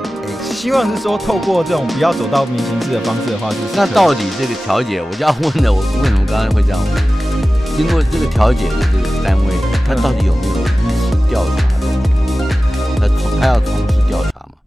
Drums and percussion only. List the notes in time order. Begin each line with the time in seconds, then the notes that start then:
0.05 kick, snare, closed hi-hat
0.16 closed hi-hat
0.28 open hi-hat
0.39 closed hi-hat
0.51 kick, snare, closed hi-hat
0.62 closed hi-hat
0.74 open hi-hat
0.85 closed hi-hat
0.97 kick, snare, closed hi-hat
1.08 closed hi-hat
1.20 open hi-hat
1.31 closed hi-hat
1.43 kick, snare, closed hi-hat
1.55 closed hi-hat
1.66 open hi-hat
1.78 closed hi-hat
1.89 kick, snare, closed hi-hat
2.01 closed hi-hat
2.12 snare, open hi-hat
2.24 closed hi-hat
2.35 kick, snare, closed hi-hat
2.47 closed hi-hat
2.58 snare, open hi-hat
2.70 closed hi-hat
2.82 kick, snare, closed hi-hat
2.93 closed hi-hat
3.05 snare, open hi-hat
3.16 closed hi-hat
3.28 kick, snare, closed hi-hat
3.39 closed hi-hat
3.51 snare, open hi-hat
3.62 closed hi-hat
3.74 kick, snare, closed hi-hat
3.85 snare, closed hi-hat
3.97 snare, open hi-hat
4.09 snare, closed hi-hat
4.20 kick, snare, closed hi-hat
4.32 snare, closed hi-hat
4.43 snare, open hi-hat
4.55 snare, closed hi-hat
5.12 snare
5.28 snare
5.43 snare
5.59 kick, closed hi-hat, crash
5.70 closed hi-hat
5.82 open hi-hat
5.93 closed hi-hat
6.05 kick, clap, closed hi-hat
6.16 finger snap, closed hi-hat
6.28 open hi-hat
6.39 closed hi-hat
6.51 kick, closed hi-hat
6.63 closed hi-hat
6.74 open hi-hat
6.86 closed hi-hat
6.97 kick, clap, closed hi-hat
7.09 closed hi-hat
7.20 finger snap, open hi-hat
7.32 closed hi-hat
7.43 kick, closed hi-hat
7.55 closed hi-hat
7.66 open hi-hat
7.78 closed hi-hat
7.89 kick, clap, closed hi-hat
8.01 finger snap, open hi-hat
8.13 open hi-hat
8.24 closed hi-hat
8.35 kick, closed hi-hat
8.47 closed hi-hat
8.59 open hi-hat
8.70 closed hi-hat
8.82 kick, clap, closed hi-hat
8.93 closed hi-hat
9.05 finger snap, open hi-hat
9.17 closed hi-hat
9.28 kick, closed hi-hat
9.39 closed hi-hat
9.51 open hi-hat
9.63 closed hi-hat
9.74 kick, clap, closed hi-hat
9.86 finger snap, closed hi-hat
9.97 open hi-hat
10.09 closed hi-hat
10.20 kick, closed hi-hat
10.32 closed hi-hat
10.43 open hi-hat
10.55 closed hi-hat
10.66 kick, clap, closed hi-hat
10.78 closed hi-hat
10.89 finger snap, open hi-hat
11.01 closed hi-hat
11.12 kick, closed hi-hat
11.24 closed hi-hat
11.35 open hi-hat
11.47 closed hi-hat
11.58 kick, clap, closed hi-hat
11.70 finger snap, open hi-hat
11.82 open hi-hat
11.93 closed hi-hat
12.05 kick, closed hi-hat
12.16 closed hi-hat
12.28 open hi-hat
12.39 closed hi-hat
12.51 kick, clap, closed hi-hat
12.62 closed hi-hat
12.74 finger snap, open hi-hat
12.85 closed hi-hat
12.97 kick, closed hi-hat
13.08 closed hi-hat
13.20 open hi-hat
13.32 closed hi-hat
13.43 kick, clap, closed hi-hat
13.55 finger snap, closed hi-hat
13.66 open hi-hat
13.78 closed hi-hat
13.89 kick, closed hi-hat
14.01 closed hi-hat
14.12 open hi-hat
14.24 closed hi-hat